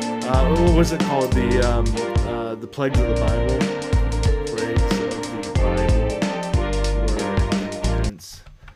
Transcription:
Already playing: string section A#2 A#3 C4 D4 A4
0.02 closed hi-hat
0.22 closed hi-hat
0.34 fingered electric bass F1, string section F3 C4 D#4 G4 A4, kick, closed hi-hat
0.56 snare, closed hi-hat
0.67 fingered electric bass A1, kick, closed hi-hat
0.88 closed hi-hat
1.00 string section F3 C4 D#4 G4 A4, snare, closed hi-hat
1.21 closed hi-hat
1.32 fingered electric bass G1, string section G2 G3 D4 F4 A#4, kick, closed hi-hat
1.51 closed hi-hat
1.62 closed hi-hat
1.86 closed hi-hat
1.94 string section G2 G3 D4 F4 A#4, closed hi-hat
2.16 fingered electric bass G1, kick, closed hi-hat
2.92 fingered electric bass A#1, string section D3 A#3 C4 D4 A#4, kick, closed hi-hat
2.97 vibraphone D5
3.16 closed hi-hat
3.28 kick, closed hi-hat
3.49 vibraphone A#4, closed hi-hat
3.61 snare, closed hi-hat
3.82 closed hi-hat
3.93 fingered electric bass A1, kick, closed hi-hat
4.12 closed hi-hat
4.23 vibraphone A4, kick, closed hi-hat
4.47 closed hi-hat
4.56 string section A#2 A#3 C4 D4 A#4, vibraphone A#4, closed hi-hat
4.76 kick, closed hi-hat
4.91 snare, closed hi-hat
5.11 closed hi-hat
5.23 closed hi-hat
5.43 closed hi-hat
5.55 fingered electric bass F1, string section F3 C4 D#4 G4 A4, vibraphone C5, kick, closed hi-hat
5.77 closed hi-hat
5.89 fingered electric bass A1, kick, closed hi-hat
6.09 vibraphone D5, closed hi-hat
6.22 string section F3 C4 D#4 G4 A4, snare, closed hi-hat
6.43 closed hi-hat
6.53 fingered electric bass G1, string section G2 G3 D4 F4 A#4, kick, closed hi-hat
6.73 closed hi-hat
6.84 closed hi-hat
7.08 closed hi-hat
7.16 string section G2 G3 D4 F4 A#4, closed hi-hat
7.37 fingered electric bass G1, kick, closed hi-hat
7.50 vibraphone D#5, snare, closed hi-hat
7.72 closed hi-hat
7.82 fingered electric bass A1, string section G2 G3 D4 F4 A#4, closed hi-hat
8.04 closed hi-hat

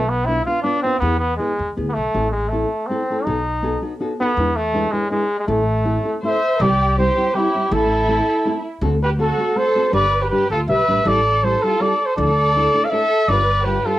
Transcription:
Already playing: upright bass B1, trumpet A3
0.09 trumpet B3
0.26 nylon-string guitar B3 D4 F4 B4, trumpet E4
0.45 nylon-string guitar B3 D4 F4 B4, trumpet F4
0.62 nylon-string guitar B3 D4 F4 B4, trumpet D4
0.82 nylon-string guitar B3 D4 F4 B4, trumpet C4
0.99 upright bass E2, nylon-string guitar E3 B3 E4 G#4, trumpet B3
1.03 nylon-string guitar B4
1.19 trumpet B3
1.37 trumpet G#3, nylon-string guitar B3 E4 G#4 B4
1.59 upright bass E2
1.76 upright bass D2, nylon-string guitar B3 E4 G#4 B4
1.89 trumpet B3
1.94 upright bass B1, trumpet A3
2.14 upright bass A1, nylon-string guitar A2 E3 A3 C4 E4 A4
2.31 trumpet G#3
2.49 trumpet A3, nylon-string guitar A3 C4
2.53 nylon-string guitar E4 A4
2.87 nylon-string guitar A3 C4 E4, trumpet C4
2.91 nylon-string guitar A4
3.10 nylon-string guitar A3 C4 E4 A4
3.24 upright bass B1, nylon-string guitar B3 D#4 F#4 A4, trumpet D#4
3.62 nylon-string guitar B3 D#4 F#4 A4
3.81 nylon-string guitar B3 D#4 F#4 A4
4.00 nylon-string guitar B3 D#4 F#4 A4
4.20 trumpet B3, nylon-string guitar B3 D#4 F#4 A4
4.37 upright bass E2, nylon-string guitar E3 G#3 D4 E4 B4
4.56 trumpet A3
4.73 nylon-string guitar G#3 D4 E4 B4
4.92 trumpet G#3, nylon-string guitar G#3 D4 E4 B4
5.10 nylon-string guitar G#3 D4 E4 B4, trumpet G#3
5.39 trumpet G#3
5.47 upright bass A1, nylon-string guitar A2 E3 A3 C4 E4 A4, trumpet A3
5.84 nylon-string guitar A3 C4 E4 A4
6.03 nylon-string guitar A3 C4 E4 A4
6.23 nylon-string guitar A3 C4 E4 A4, violin section C5, trumpet E5
6.60 upright bass C2, nylon-string guitar C3 E3 G3 C4 E4 C5, violin section G4, trumpet D5
6.98 nylon-string guitar G3 C4 E4 C5, violin section G4, trumpet C5
7.17 nylon-string guitar G3 C4 E4 C5
7.34 nylon-string guitar G3 C4 E4 C5, violin section E4, trumpet G4
7.54 nylon-string guitar G3 C4 E4 C5
7.71 upright bass A1, nylon-string guitar A2 E3 A3 C4 E4 A4, violin section E4, trumpet A4
8.08 nylon-string guitar A3 C4 E4 A4
8.45 nylon-string guitar A3 C4 E4 A4
8.81 upright bass D2, nylon-string guitar D3 A3 C4 F#4 A4
9.03 violin section G4, trumpet B4
9.18 nylon-string guitar A3 C4 F#4 A4, violin section F#4, trumpet A4
9.37 nylon-string guitar A3 C4 F#4 A4
9.56 nylon-string guitar A3 C4 F#4 A4, violin section A4, trumpet C5
9.75 nylon-string guitar A3 C4 F#4 A4
9.92 upright bass G1, nylon-string guitar G3 D4 G4 B4, violin section B4, trumpet D5
10.22 violin section G4, trumpet B4
10.30 nylon-string guitar G3 D4 G4 B4, violin section G4, trumpet B4
10.50 upright bass D2, violin section F4, trumpet A4
10.68 upright bass B1, nylon-string guitar G3 D4 G4 B4, violin section B4, trumpet E5
10.88 upright bass A1, nylon-string guitar G3 D4 G4 B4
11.05 upright bass A1, nylon-string guitar A2 E3 G3 C4 E4 A4, violin section A4, trumpet D5
11.43 nylon-string guitar G3 C4 E4 A4, violin section A4, trumpet C5
11.63 nylon-string guitar G3 C4 E4 A4, violin section F4, trumpet A4
11.80 nylon-string guitar G3 C4 E4 A4, violin section A4, trumpet D5
12.06 violin section A4, trumpet C5
12.17 upright bass D2, nylon-string guitar D3 F3 A3 D4 E4 A4, violin section A4, trumpet D5
12.55 nylon-string guitar A3 D4 E4 A4
12.74 nylon-string guitar A3 D4 E4 A4
12.84 violin section D5, trumpet F5
12.90 nylon-string guitar A3 D4 E4 A4, violin section A4, trumpet E5
13.28 upright bass G1, nylon-string guitar G3 D4 F4 B4, violin section B4, trumpet D5
13.64 nylon-string guitar G3 D4 F4 B4, violin section G4, trumpet B4
13.85 nylon-string guitar G3 D4 F4 B4, violin section F4, trumpet A4

